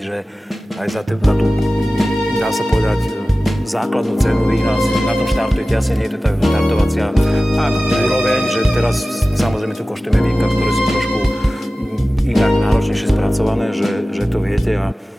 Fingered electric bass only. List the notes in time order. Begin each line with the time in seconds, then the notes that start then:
1.24 G#1
2.73 A#1
3.29 G1
4.21 A#1
5.69 C2
6.26 G#1
6.43 D#2
7.17 G#1
8.65 A#1
9.22 G1
10.13 A#1
11.82 muted fingered electric bass stroke
11.98 C2
12.36 G#1
13.10 G#1
14.21 A#1
14.58 A#1